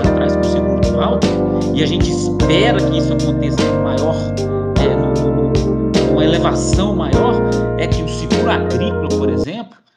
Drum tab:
HH |xxxxxx|xxxxxx|xxxxxx|xxxxxx|
SD |---o--|---o--|---o--|---o--|
BD |o-o--o|o-----|o-o--o|o-o---|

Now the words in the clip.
atrás com o seguro do alto, e a gente espera que isso aconteça com maior, é, no, no, no, numa elevação maior, é que o seguro agrícola, por exemplo,